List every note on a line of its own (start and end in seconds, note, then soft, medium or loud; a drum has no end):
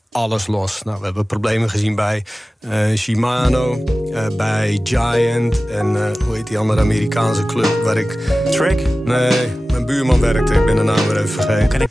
0.12 closed hi-hat soft
0.96 closed hi-hat medium
1.79 closed hi-hat soft
2.62 closed hi-hat medium
3.38 6.71 D#3 medium
3.38 6.73 C#4 medium
3.44 6.76 F#4 medium
3.44 3.84 C#5 medium
3.44 6.74 F5 medium
3.44 kick loud
3.44 closed hi-hat medium
3.51 6.77 G#4 medium
3.73 closed hi-hat soft
3.86 5.09 A#4 medium
3.86 kick medium
3.86 closed hi-hat medium
4.30 closed hi-hat medium
4.68 closed hi-hat medium
4.94 kick medium
5.12 5.76 A#4 medium
5.12 closed hi-hat medium
5.52 kick medium
5.57 closed hi-hat medium
5.80 6.75 F#4 medium
5.96 closed hi-hat medium
6.21 kick medium
6.36 closed hi-hat medium
6.71 8.38 A#2 medium
6.75 8.40 E3 medium
6.75 kick loud
6.79 8.42 C#4 medium
6.79 closed hi-hat medium
6.83 8.44 G#4 medium
7.20 7.59 G#4 medium
7.20 closed hi-hat medium
7.44 closed hi-hat soft
7.63 8.26 A#4 medium
7.63 snare loud
7.63 closed hi-hat medium
8.02 closed hi-hat medium
8.28 8.44 C#5 medium
8.28 kick medium
8.41 10.05 D#3 medium
8.45 10.08 C#4 medium
8.45 9.09 C#5 medium
8.45 closed hi-hat medium
8.49 10.11 E4 medium
8.54 10.13 G4 medium
8.70 kick medium
8.86 kick medium
8.90 closed hi-hat medium
9.14 10.09 D#5 medium
9.30 snare medium
9.30 closed hi-hat medium
9.69 kick medium
9.69 closed hi-hat medium
10.06 11.86 D#3 medium
10.06 11.86 C#4 medium
10.12 10.75 D#1 loud
10.12 11.86 C#3 medium
10.12 11.86 F#3 medium
10.12 11.86 G#3 medium
10.12 11.86 F4 medium
10.12 11.86 F5 medium
10.12 kick loud
10.12 closed hi-hat medium
10.16 11.86 F#4 medium
10.16 11.86 G#4 medium
10.39 10.54 G#4 medium
10.53 11.34 A#4 medium
10.53 kick medium
10.53 closed hi-hat medium
10.95 finger snap medium
10.95 snare loud
10.95 closed hi-hat medium
11.36 11.76 D#5 medium
11.36 closed hi-hat medium
11.61 11.86 F1 loud
11.61 kick medium
11.79 11.86 A#4 medium
11.79 closed hi-hat medium